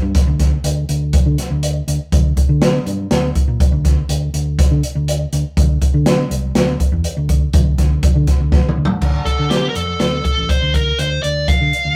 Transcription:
0.02 0.12 G2 medium
0.15 kick loud
0.15 snare soft
0.15 closed hi-hat medium
0.27 0.56 D2 medium
0.40 kick medium
0.40 snare soft
0.40 closed hi-hat medium
0.64 0.83 D2 medium
0.64 closed hi-hat medium
0.89 1.18 D2 medium
0.89 closed hi-hat medium
1.13 kick loud
1.13 closed hi-hat medium
1.26 1.36 D3 medium
1.38 snare soft
1.38 closed hi-hat medium
1.51 1.80 D2 medium
1.63 closed hi-hat medium
1.88 1.97 D2 medium
1.88 closed hi-hat medium
2.12 2.32 D2 medium
2.12 kick loud
2.12 closed hi-hat medium
2.37 kick medium
2.37 closed hi-hat medium
2.49 2.78 D3 medium
2.62 snare loud
2.62 closed hi-hat medium
2.86 3.05 G2 medium
2.86 closed hi-hat medium
3.11 3.30 D2 medium
3.11 snare medium
3.11 closed hi-hat medium
3.35 kick medium
3.35 closed hi-hat medium
3.48 3.57 A#2 medium
3.60 kick loud
3.60 closed hi-hat medium
3.72 4.01 D2 medium
3.85 kick medium
3.85 snare soft
3.85 closed hi-hat medium
4.09 4.28 D2 medium
4.09 closed hi-hat medium
4.34 4.63 D2 medium
4.34 closed hi-hat medium
4.59 kick loud
4.59 snare soft
4.59 closed hi-hat medium
4.71 4.80 D3 medium
4.83 closed hi-hat medium
4.95 5.24 D2 medium
5.08 closed hi-hat medium
5.33 5.42 D2 medium
5.33 closed hi-hat medium
5.57 5.76 D2 medium
5.57 kick loud
5.57 closed hi-hat medium
5.82 kick medium
5.82 closed hi-hat medium
5.94 6.23 D3 medium
6.06 snare loud
6.06 closed hi-hat medium
6.30 6.50 C2 medium
6.30 closed hi-hat medium
6.55 6.74 D2 medium
6.55 snare loud
6.55 closed hi-hat medium
6.80 kick medium
6.80 closed hi-hat medium
6.92 7.02 E2 loud
7.04 closed hi-hat medium
7.17 7.46 D2 medium
7.29 kick medium
7.29 closed hi-hat medium
7.53 7.73 D2 medium
7.53 kick loud
7.53 closed hi-hat medium
7.78 8.07 D2 medium
7.78 kick medium
7.78 snare soft
7.78 closed hi-hat medium
8.03 kick loud
8.03 closed hi-hat medium
8.16 8.25 D3 medium
8.27 kick medium
8.27 snare soft
8.27 closed hi-hat medium
8.40 8.69 D2 medium
8.52 kick loud
8.52 snare medium
8.69 mid tom medium
8.77 8.87 D2 medium
8.85 floor tom loud
9.01 9.21 D2 medium
9.01 kick medium
9.01 crash medium
9.25 9.50 A4 medium
9.25 kick medium
9.25 closed hi-hat soft
9.39 9.68 D3 medium
9.50 9.69 G4 medium
9.50 snare loud
9.50 closed hi-hat medium
9.69 9.75 A#4 medium
9.75 9.95 F2 medium
9.75 9.99 A4 medium
9.75 closed hi-hat medium
10.00 10.20 D2 medium
10.00 10.24 A4 medium
10.00 snare medium
10.00 closed hi-hat medium
10.25 10.50 A4 medium
10.25 kick medium
10.25 closed hi-hat soft
10.38 10.47 A1 medium
10.49 10.75 C5 medium
10.49 kick medium
10.49 closed hi-hat medium
10.62 10.91 D2 medium
10.74 11.00 A#4 medium
10.74 kick medium
10.74 closed hi-hat soft
10.99 11.18 D2 medium
10.99 11.22 C5 medium
10.99 closed hi-hat medium
11.23 11.53 D2 medium
11.23 11.49 D5 medium
11.23 closed hi-hat soft
11.48 11.95 F5 medium
11.48 kick loud
11.48 closed hi-hat medium
11.61 11.70 D3 medium
11.73 closed hi-hat medium
11.85 11.95 D2 medium

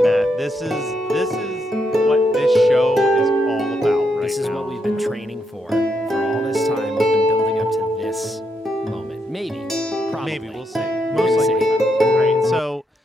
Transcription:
0.04 0.62 D3 medium
0.04 0.67 D5 medium
0.47 1.09 A4 soft
0.65 1.24 D3 medium
0.71 1.31 F#4 medium
1.10 1.22 A4 medium
1.30 1.88 D3 medium
1.30 2.55 F#4 medium
1.72 3.18 A3 medium
1.93 2.51 D3 medium
1.93 2.34 A4 loud
2.34 2.55 B4 loud
2.55 3.14 A2 medium
2.55 3.59 A4 loud
2.97 3.81 G4 loud
3.17 3.76 A2 medium
3.17 3.78 C#4 soft
3.59 3.81 F#4 medium
3.82 4.40 E3 medium
3.82 5.08 G#4 medium
4.44 4.84 F#3 medium
4.84 5.06 G#3 medium
5.06 5.65 A2 medium
5.69 6.28 A2 medium
5.69 6.10 E4 medium
6.10 7.57 C#4 soft
6.10 6.53 G4 medium
6.33 6.91 A2 medium
6.55 6.75 A4 medium
6.76 6.97 C5 medium
6.97 7.55 A2 medium
6.97 8.24 A4 loud
7.39 7.57 E4 soft
7.59 8.18 A2 medium
8.03 9.49 E4 soft
8.24 8.82 A2 medium
8.65 9.90 G4 soft
8.87 9.45 A2 medium
9.49 10.08 A2 medium
9.49 9.70 C#4 soft
9.70 10.12 E4 soft
9.92 10.10 G4 soft
10.12 10.71 D3 medium
10.54 10.75 F#4 soft
10.75 11.34 D3 medium
10.75 11.17 E4 loud
11.18 11.60 A4 loud
11.40 11.98 D3 medium
11.61 11.79 A4 loud
11.80 12.00 C5 medium
12.00 12.43 C3 medium
12.00 12.60 A4 loud
12.43 12.60 B2 medium

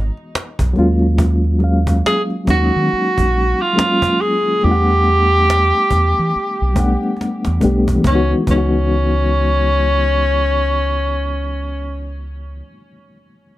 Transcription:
0.17 cajon slap soft
0.35 cajon slap medium
0.59 0.73 B1 medium
0.59 cajon bass medium
0.73 1.52 F#3 medium
0.73 1.52 G#3 medium
0.73 1.53 A#3 medium
0.73 1.54 C#4 medium
0.73 cajon slap soft
0.78 2.01 D#2 medium
0.78 1.54 F4 loud
0.78 cajon slap soft
0.99 cajon slap soft
1.18 cajon bass medium
1.44 cajon slap soft
1.59 2.44 F#3 medium
1.59 2.45 G#3 medium
1.59 2.46 A#3 soft
1.59 2.47 C#4 soft
1.59 cajon slap soft
1.64 2.85 F5 medium
1.87 cajon bass medium
2.06 2.23 G#4 medium
2.06 cajon slap medium
2.30 cajon slap soft
2.45 2.69 D#2 medium
2.45 2.79 F#3 soft
2.45 2.80 G#3 soft
2.45 2.80 A#3 soft
2.45 2.81 C#4 soft
2.45 cajon bass medium
2.50 2.82 D#4 medium
2.50 3.63 F#4 medium
2.72 cajon slap soft
2.76 2.88 D#3 medium
2.88 cajon slap soft
2.93 muted fingered electric bass stroke soft
3.18 3.52 A#1 medium
3.18 cajon bass medium
3.33 cajon slap soft
3.61 4.22 F4 medium
3.61 cajon slap soft
3.73 4.39 F#3 medium
3.73 4.39 G#3 medium
3.73 4.40 A#3 medium
3.77 4.41 C#4 medium
3.77 4.41 F4 medium
3.77 cajon slap medium
4.02 cajon bass medium
4.19 4.66 G#4 medium
4.19 cajon slap soft
4.22 cajon slap soft
4.43 cajon slap soft
4.60 5.83 G3 medium
4.60 5.83 A3 medium
4.60 5.84 B3 medium
4.60 5.84 D4 medium
4.60 cajon slap soft
4.64 5.71 E2 medium
4.64 4.71 F4 medium
4.64 7.20 G4 loud
4.71 5.88 F#5 medium
4.88 cajon slap soft
4.91 cajon slap soft
5.04 cajon slap soft
5.31 cajon slap soft
5.50 cajon slap medium
5.73 cajon slap soft
5.91 6.12 E2 medium
5.91 cajon bass medium
6.15 6.31 E3 medium
6.15 cajon slap soft
6.31 cajon slap soft
6.36 muted fingered electric bass stroke soft
6.59 6.95 B1 medium
6.59 cajon slap soft
6.74 7.39 G3 medium
6.74 7.40 A3 medium
6.74 7.40 B3 medium
6.74 7.41 D4 medium
6.74 cajon bass medium
6.79 7.41 F#5 medium
7.03 cajon slap soft
7.17 cajon slap soft
7.21 cajon slap soft
7.45 7.59 E2 medium
7.45 cajon slap medium
7.60 7.97 B1 medium
7.60 7.94 G3 medium
7.60 7.94 A3 medium
7.60 7.95 B3 medium
7.60 7.95 D4 medium
7.60 cajon bass medium
7.65 7.96 G4 medium
7.88 cajon bass medium
7.96 8.27 E3 medium
8.01 8.30 G#3 medium
8.01 cajon bass medium
8.06 8.33 C#2 medium
8.06 8.33 B3 medium
8.06 8.33 C#4 medium
8.06 cajon slap medium
8.10 8.35 D#4 medium
8.15 8.38 F#4 medium
8.38 12.50 E3 medium
8.42 12.55 G#3 medium
8.47 12.60 C#2 medium
8.47 12.60 B3 medium
8.47 12.25 C#4 medium
8.47 cajon bass medium
8.53 12.65 D#4 medium
8.58 12.70 F#4 medium

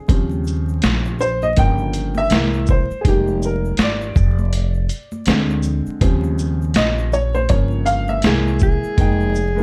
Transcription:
0.08 0.79 D#2 loud
0.08 1.16 C#3 medium
0.08 1.16 F3 medium
0.08 1.16 G3 soft
0.08 1.16 C4 medium
0.08 kick loud
0.08 closed hi-hat medium
0.08 shaker medium
0.31 high conga medium
0.31 shaker soft
0.44 shaker soft
0.47 shaker medium
0.69 shaker soft
0.82 1.53 A#1 medium
0.82 snare loud
0.82 closed hi-hat medium
0.82 shaker medium
1.05 shaker soft
1.19 1.43 C5 medium
1.19 low conga medium
1.19 shaker soft
1.21 shaker soft
1.42 1.58 D#5 loud
1.42 high conga medium
1.42 shaker soft
1.56 2.27 G1 loud
1.56 2.27 C#3 medium
1.56 2.28 F3 soft
1.56 2.28 A#3 medium
1.56 2.19 G5 loud
1.56 kick medium
1.56 closed hi-hat medium
1.56 shaker medium
1.78 shaker soft
1.93 closed hi-hat medium
1.93 shaker soft
1.93 shaker medium
2.15 2.70 E5 loud
2.15 high conga medium
2.15 shaker soft
2.30 2.87 C2 loud
2.30 2.84 E3 medium
2.30 2.84 G#3 soft
2.30 2.84 A#3 medium
2.30 snare loud
2.30 closed hi-hat medium
2.30 low conga medium
2.30 shaker medium
2.54 shaker soft
2.66 low conga medium
2.66 shaker soft
2.68 3.02 C5 medium
2.68 kick medium
2.68 shaker soft
2.90 muted upright bass stroke soft
2.90 shaker soft
3.01 3.75 F1 medium
3.01 3.06 G#4 medium
3.01 kick loud
3.01 closed hi-hat medium
3.06 4.13 D#3 medium
3.06 4.13 G3 soft
3.06 4.13 G#3 soft
3.06 4.13 A#3 medium
3.06 3.45 G4 medium
3.06 shaker medium
3.28 high conga medium
3.28 shaker soft
3.42 3.82 A#4 medium
3.42 shaker soft
3.42 shaker medium
3.65 shaker soft
3.77 4.14 G#1 medium
3.77 snare loud
3.77 closed hi-hat medium
3.77 shaker medium
3.82 5.62 D5 medium
4.01 shaker soft
4.15 4.86 F1 loud
4.15 kick loud
4.15 low conga medium
4.15 shaker soft
4.15 shaker medium
4.39 high conga medium
4.39 shaker soft
4.53 closed hi-hat medium
4.53 shaker medium
4.74 shaker soft
4.89 closed hi-hat soft
4.89 shaker medium
5.12 high conga medium
5.12 shaker medium
5.26 5.83 D2 loud
5.26 5.98 D3 medium
5.26 5.98 G#3 medium
5.26 5.98 C4 medium
5.26 snare loud
5.26 closed hi-hat medium
5.26 low conga medium
5.26 shaker medium
5.50 shaker soft
5.63 low conga medium
5.63 shaker soft
5.86 muted upright bass stroke soft
5.86 shaker soft
6.01 6.72 D#2 loud
6.01 7.45 C#3 medium
6.01 7.46 F3 medium
6.01 7.46 G3 medium
6.01 7.46 C4 medium
6.01 kick loud
6.01 closed hi-hat medium
6.01 shaker soft
6.24 high conga medium
6.24 shaker soft
6.38 shaker soft
6.38 shaker medium
6.62 shaker medium
6.74 7.45 A#1 medium
6.74 7.14 D#5 medium
6.74 snare loud
6.74 closed hi-hat medium
6.74 shaker medium
6.98 shaker medium
7.12 7.36 C#5 medium
7.12 high conga soft
7.12 low conga medium
7.12 shaker soft
7.12 shaker medium
7.34 7.50 C5 medium
7.34 high conga medium
7.34 shaker soft
7.49 8.20 G1 loud
7.49 8.20 C#3 medium
7.49 8.20 F3 soft
7.49 8.21 A#3 medium
7.49 7.88 C#5 medium
7.49 kick medium
7.49 closed hi-hat medium
7.49 high conga soft
7.49 shaker medium
7.71 shaker soft
7.86 8.09 F5 loud
7.86 closed hi-hat medium
7.86 shaker medium
8.08 8.94 E5 medium
8.08 high conga medium
8.08 shaker medium
8.22 8.80 C2 loud
8.22 8.95 E3 medium
8.22 8.95 G#3 medium
8.22 snare loud
8.22 closed hi-hat medium
8.22 low conga medium
8.22 shaker medium
8.26 8.95 A#3 medium
8.26 8.60 G#4 medium
8.48 shaker soft
8.59 low conga medium
8.59 shaker soft
8.61 9.62 G#4 loud
8.61 kick medium
8.61 shaker soft
8.83 muted upright bass stroke soft
8.83 shaker soft
8.97 9.62 F1 medium
8.97 9.33 G#3 medium
8.97 9.34 A#3 medium
8.97 9.35 D#4 medium
8.97 9.35 G5 medium
8.97 kick loud
8.97 closed hi-hat medium
8.97 shaker soft
9.21 high conga medium
9.21 shaker soft
9.34 shaker soft
9.34 shaker medium
9.55 9.62 G#3 medium
9.55 9.62 A#3 medium
9.55 9.62 D#4 medium
9.55 9.62 F4 medium
9.55 shaker soft

